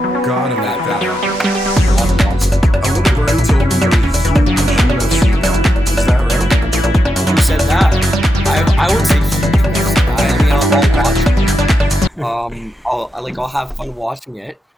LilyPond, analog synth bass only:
\new Staff \with { instrumentName = "Analog synth bass" } { \clef bass \time 4/4 \tempo 4 = 139 r1 | r16 fis,,16 e,,16 fis,,16 r16 fis,,16 fis,,16 fis,,16 r16 fis,,16 fis,,16 fis,,16 r16 ais,,16 ais,,16 ais,,16 | r16 fis,,16 fis,16 fis,16 r16 e,,16 e,,16 e,,16 r16 fis,,16 fis,,16 fis,,16 r16 fis,,16 fis,,16 fis,,16 | r16 fis,,16 e,,16 fis,,16 r16 fis,,16 fis,,16 fis,,16 r16 fis,,16 fis,,16 fis,,16 r16 ais,,16 ais,,16 ais,,16 |
r16 fis,,16 fis,16 fis,16 r16 e,,16 e,,16 e,,16 r16 fis,,16 fis,,16 fis,,16 r16 fis,,16 fis,,16 fis,,16 | r16 g,,16 d,,16 g,,16 r16 g,,16 g,,16 g,,16 r16 g,,16 g,,16 g,,16 r16 b,,16 b,,16 b,,16 | r16 g,,16 g,16 g,16 r16 d,,16 d,,16 d,,16 r16 g,,16 g,,16 g,,16 r16 g,,16 g,,16 g,,16 | }